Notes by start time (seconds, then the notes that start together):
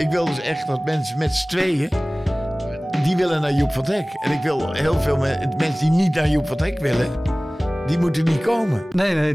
Already playing: F#3 D4 E4 G#4
0.04 F#5
0.26 G#5, snare, closed hi-hat
0.49 F#5
0.60 shaker
0.93 closed hi-hat
1.26 kick, shaker
1.60 snare, closed hi-hat
1.92 G#1 F#3 D4 E4 G#4, kick, snare, closed hi-hat, shaker
2.26 A1 G3 B3 D4 A4 E5, kick, closed hi-hat
2.60 D5, closed hi-hat, shaker
2.83 F#5
2.93 snare, closed hi-hat
3.27 G5, shaker
3.49 F#5
3.58 E5, kick, closed hi-hat
3.93 G5, shaker
4.16 A5
4.27 F#5, snare, closed hi-hat
4.49 G5
4.59 F1 G3 B3 D4 A4 D#5, closed hi-hat, shaker
4.82 D5
4.93 F#1 F#3 C#4 E4 A4 E5, kick, closed hi-hat
5.26 F#5, closed hi-hat, shaker
5.59 snare, closed hi-hat
5.93 shaker
6.25 D5, kick, closed hi-hat
6.60 kick, shaker
6.83 D5
6.93 B1 A3 C4 D#4 B4, snare, closed hi-hat
7.14 B1
7.26 D#2 A3 C4 D#4 A4, kick, shaker
7.59 E2 G3 D4 G4 A4 B4 F#5, kick, closed hi-hat
7.93 closed hi-hat, shaker
8.26 G3 D4 F#4 A#4, snare, closed hi-hat
8.35 B4
8.60 shaker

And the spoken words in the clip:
Ik wil dus echt dat mensen met z'n tweeën die willen naar Joep van het Hek. En ik wil heel veel me- mensen die niet naar Joep van het Hek willen, die moeten niet komen. Nee, nee.